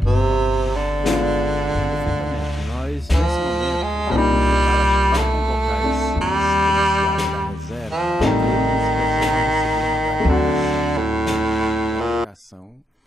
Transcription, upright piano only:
1.03 G#3 B3 D4
1.08 F4
4.07 A#2 G3
4.14 D4 D#4
5.82 C4 D4
8.20 G3 A3 C4 D#4
10.20 F#3 A3
10.27 C4 F#4

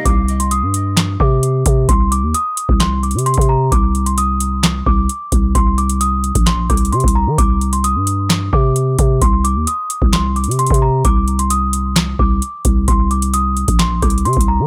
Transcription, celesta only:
0.05 D6
0.40 C6
0.51 D#6
1.20 D6
1.89 C6
2.12 D6
2.34 D#6
2.80 C6
3.03 D6
3.26 C6
3.49 A#5
3.72 D6
4.06 C6
4.18 D#6
4.86 D6
5.55 C6
5.78 D6
6.01 D#6
6.47 C6
6.70 D6
6.92 C6
7.15 A#5
7.38 D6
7.73 C6
7.84 D#6
8.53 D6
9.22 C6
9.44 D6
9.67 D#6
10.13 C6
10.36 D6
10.59 C6
10.82 A#5
11.05 D6
11.39 C6
11.51 D#6
12.19 D6
12.88 C6
13.11 D6
13.34 D#6
13.80 C6
14.02 D6
14.25 C6
14.48 A#5

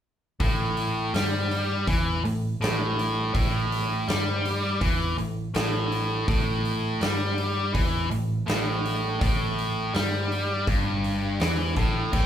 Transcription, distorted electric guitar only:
0.40 A2
1.14 G3
1.88 E3
2.24 A2
2.61 A2
3.34 A2
4.08 G3
4.81 E3
5.19 A2
5.54 A2
6.28 A2
7.01 G3
7.73 E3
8.11 A2
8.47 A2
9.21 A2
9.94 G3
10.67 G2
11.40 E3
11.77 A2
12.13 A2

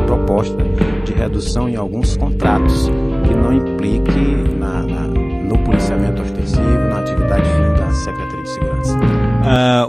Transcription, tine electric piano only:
Already playing: G3 D4 F4
0.00 A4 A#4
2.42 C3 C4 D#4 A#4
2.47 E4 C#5
3.21 F3 C4
3.26 G4 A#4
3.31 D5
3.38 D#5
5.70 G3 D4 G#4 B4
5.75 F5
6.50 C3 C4
6.55 D#4 A#4
6.60 C5
6.66 C5
9.00 A#2 G#3 A#3 C4
9.05 C5
9.09 C#4

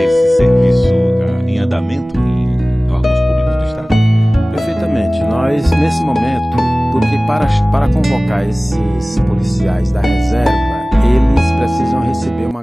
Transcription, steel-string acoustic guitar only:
Already playing: B4
3.04 D#5
3.92 F#5
4.58 E5
5.72 G#5
6.16 G#5
6.58 A5
7.02 G#5
10.04 F#5
10.46 A5
11.37 G#5

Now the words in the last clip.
esse serviço uh, em andamento em, em órgãos públicos do Estado? Perfeitamente. Nós, nesse momento, porque para, para convocar esses policiais da reserva, eles precisam receber uma